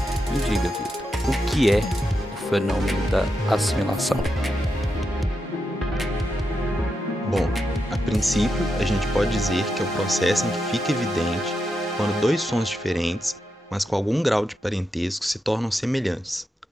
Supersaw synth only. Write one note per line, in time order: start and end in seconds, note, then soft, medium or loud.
0.07 0.24 F4 medium
0.07 0.24 G#4 medium
0.07 0.24 C5 medium
0.07 0.24 D#5 medium
0.07 0.24 A#5 medium
0.27 0.53 F4 medium
0.27 0.53 G#4 medium
0.27 0.53 C5 medium
0.27 0.53 D#5 medium
0.27 0.53 G#5 medium
0.55 0.67 F4 medium
0.55 0.67 G#4 medium
0.55 0.67 A#4 medium
0.55 0.67 C#5 medium
0.55 0.67 G#5 loud
1.14 1.22 F4 medium
1.14 1.22 G#4 medium
1.14 1.22 A#4 medium
1.14 1.22 C#5 medium
1.14 1.22 A#5 loud
1.24 1.50 F4 loud
1.24 1.50 G#4 medium
1.24 1.50 A#4 medium
1.24 1.50 C#5 medium
1.24 1.50 G#5 loud
1.91 1.99 F4 loud
1.91 1.99 G#4 medium
1.91 1.99 A#4 medium
1.91 1.99 C#5 medium
1.91 1.99 A#5 loud
2.02 2.09 F4 medium
2.02 2.09 G#4 medium
2.02 2.09 A#4 medium
2.02 2.09 C#5 medium
2.02 2.09 G5 medium
2.11 2.22 D#4 medium
2.11 2.22 G#4 medium
2.11 2.22 A#4 medium
2.11 2.22 C5 medium
2.11 2.22 G5 medium
2.69 2.77 D#4 medium
2.69 2.77 G#4 medium
2.69 2.77 A#4 medium
2.69 2.77 C5 medium
2.69 2.77 G#5 loud
2.80 3.06 D#4 medium
2.80 3.06 G#4 medium
2.80 3.06 A#4 medium
2.80 3.06 C5 medium
2.80 3.06 G5 loud
3.08 3.17 D#4 medium
3.08 3.17 G#4 medium
3.08 3.17 A#4 medium
3.08 3.17 C5 medium
3.08 3.17 F5 medium
3.19 3.36 D#4 medium
3.19 3.36 G#4 medium
3.19 3.36 A#4 medium
3.19 3.36 C5 medium
3.19 3.36 A#5 medium
3.38 3.65 D#4 medium
3.38 3.65 G#4 medium
3.38 3.65 A#4 medium
3.38 3.65 C5 medium
3.38 3.65 G#5 medium
3.67 3.78 D#4 medium
3.67 3.78 G#4 medium
3.67 3.78 C5 medium
3.67 3.78 C#5 medium
3.67 3.78 F5 medium
4.25 4.33 D#4 medium
4.25 4.33 G#4 medium
4.25 4.33 C5 medium
4.25 4.33 C#5 medium
4.25 4.33 G#5 loud
4.36 4.62 D#4 medium
4.36 4.62 G#4 medium
4.36 4.62 C5 medium
4.36 4.62 C#5 medium
4.36 4.62 F5 loud
4.64 4.73 D#4 medium
4.64 4.73 G#4 medium
4.64 4.73 C5 medium
4.64 4.73 C#5 medium
4.64 4.73 D#5 medium
4.75 4.92 D#4 medium
4.75 4.92 G#4 medium
4.75 4.92 C5 medium
4.75 4.92 C#5 medium
4.75 4.92 A#5 medium
4.94 5.21 F4 medium
4.94 5.21 G#4 medium
4.94 5.21 C5 medium
4.94 5.21 D#5 medium
4.94 5.21 G#5 medium
5.23 5.34 F4 medium
5.23 5.34 G#4 medium
5.23 5.34 C5 medium
5.23 5.34 D#5 medium
5.23 5.34 G5 medium
5.81 5.89 F4 medium
5.81 5.89 G#4 medium
5.81 5.89 C5 medium
5.81 5.89 D#5 medium
5.81 5.89 G#5 loud
5.92 6.18 F4 medium
5.92 6.18 G#4 medium
5.92 6.18 C5 medium
5.92 6.18 D#5 medium
5.92 6.18 G5 loud
6.20 6.29 F4 medium
6.20 6.29 G#4 medium
6.20 6.29 C5 medium
6.20 6.29 D#5 medium
6.20 6.29 F5 medium
6.31 6.48 F4 medium
6.31 6.48 G#4 medium
6.31 6.48 C5 medium
6.31 6.48 D#5 medium
6.31 6.48 A#5 medium
6.50 6.76 F4 medium
6.50 6.76 G#4 medium
6.50 6.76 C5 medium
6.50 6.76 D#5 medium
6.50 6.76 G#5 medium
6.79 6.90 F4 medium
6.79 6.90 G#4 medium
6.79 6.90 A#4 medium
6.79 6.90 C#5 medium
6.79 6.90 G#5 medium
7.37 7.45 F4 medium
7.37 7.45 G#4 medium
7.37 7.45 A#4 medium
7.37 7.45 C#5 medium
7.37 7.45 A#5 loud
7.47 7.74 F4 medium
7.47 7.74 G#4 medium
7.47 7.74 A#4 medium
7.47 7.74 C#5 medium
7.47 7.74 G#5 loud
8.15 12.22 F4 medium
8.15 12.22 G#4 medium
8.15 12.22 C5 medium
8.15 12.22 D#5 medium
8.15 12.22 G5 medium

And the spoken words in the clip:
Me diga, Vitor, o que é o fenômeno da assimilação? Bom, a princípio, a gente pode dizer que é o processo em que fica evidente quando dois sons diferentes, mas com algum grau de parentesco, se tornam semelhantes.